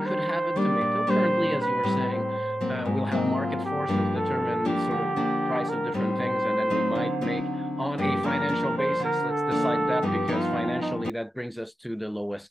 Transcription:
Already playing: nylon-string guitar D#3 G3 A#3 D4
0.06 flugelhorn C5
0.56 nylon-string guitar G3 A#3 D4, flugelhorn D5
0.81 nylon-string guitar A#2
1.07 nylon-string guitar G3 A#3 D4, flugelhorn C5
1.62 flugelhorn B4
1.83 nylon-string guitar A2 G3 C4 E4
2.12 flugelhorn C5
2.61 nylon-string guitar F#3 A#3 C4
2.85 nylon-string guitar G#2
3.11 nylon-string guitar F#3 A#3 C4, flugelhorn D#4
3.39 flugelhorn F4
3.65 flugelhorn G4
3.88 nylon-string guitar G2 F3 A#3 D4
4.16 flugelhorn A4
4.65 nylon-string guitar F3 A#3 D4, flugelhorn G4
4.91 nylon-string guitar D3
5.16 nylon-string guitar F3 A#3 D4
5.69 flugelhorn A#4
5.94 nylon-string guitar A2 G3 C4 D#4, flugelhorn C5
6.70 nylon-string guitar F#3 C4 D#4
6.95 nylon-string guitar D3
7.21 nylon-string guitar F#3 C4 D#4
7.98 nylon-string guitar G2 F3 A#3 D4, flugelhorn G4
8.23 nylon-string guitar F3 A#3 D4, flugelhorn A#4
8.49 nylon-string guitar F3 A#3 D4
8.78 flugelhorn C5
9.00 nylon-string guitar D3
9.04 flugelhorn A#4
9.30 flugelhorn A4
9.51 nylon-string guitar F3 A#3 D4
10.02 nylon-string guitar G2 F3 B3 D#4, flugelhorn G4
10.28 nylon-string guitar F3 B3 D#4
10.32 flugelhorn F4
10.82 flugelhorn D#4
11.05 nylon-string guitar F3 B3 D#4

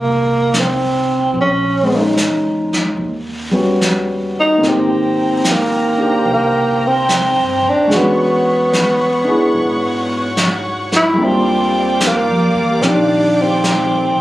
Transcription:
Already playing: upright bass C2, grand piano G3 G#3 C4 D#4, tenor saxophone A#3
0.54 snare, hi-hat pedal
0.59 tenor saxophone C4
1.34 upright bass A#1, brush sweep
1.41 tenor saxophone C#4
1.83 grand piano G#3
1.88 grand piano C#4 C5
1.95 grand piano D#4
2.15 upright bass E2, snare, hi-hat pedal
2.73 snare
2.97 upright bass D#2, brush sweep
3.51 grand piano G3 B3 C#4
3.55 grand piano F#4
3.81 snare, hi-hat pedal
4.40 tenor saxophone D#4
4.58 upright bass G#1, grand piano A#3 C4, string section A#5
4.62 grand piano D#3, string section C5 G5, brush sweep, snare
4.68 tenor saxophone C4, grand piano G4
5.44 snare, hi-hat pedal
5.51 tenor saxophone A#3
5.98 grand piano D4 G4
6.25 upright bass C2, brush sweep
6.33 tenor saxophone A#3
6.87 tenor saxophone C4
7.09 snare, hi-hat pedal
7.36 upright bass G2
7.62 upright bass D#2
7.69 tenor saxophone D4
7.87 upright bass E2, grand piano G#3 C#4 D4, string section C#5 F#5 C#6, brush sweep, snare
7.93 tenor saxophone B3, grand piano F#4
8.73 snare, hi-hat pedal
9.24 upright bass D2, grand piano D4 E4 G#4
9.54 upright bass G#2, brush sweep
10.37 snare, hi-hat pedal
10.92 tenor saxophone E4, snare
11.13 upright bass D#2, grand piano G3
11.18 grand piano A#3 D4, string section G4 D5 F5 D6, brush sweep
11.24 tenor saxophone C4, grand piano F4
12.00 snare, hi-hat pedal
12.07 tenor saxophone A#3
12.27 upright bass F2
12.54 upright bass E2
12.80 upright bass A#1, grand piano D#3 C4, tenor saxophone C#4, brush sweep, snare
12.85 tenor saxophone D4, grand piano G4
13.41 tenor saxophone C4
13.64 snare, hi-hat pedal
14.16 upright bass C#2

